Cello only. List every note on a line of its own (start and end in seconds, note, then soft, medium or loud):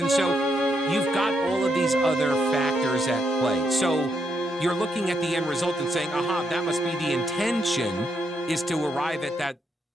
0.00 0.28 C#5 medium
0.27 1.08 G#4 medium
1.07 1.49 A#4 medium
1.48 2.32 C5 medium
2.31 2.77 G#4 medium
2.75 3.18 A#4 medium
3.19 3.66 G#4 medium
3.65 4.13 G4 medium
4.11 9.15 F4 medium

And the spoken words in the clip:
And so you've got all of these other factors at play. So you're looking at the end result and saying, aha, that must be the intention is to arrive at that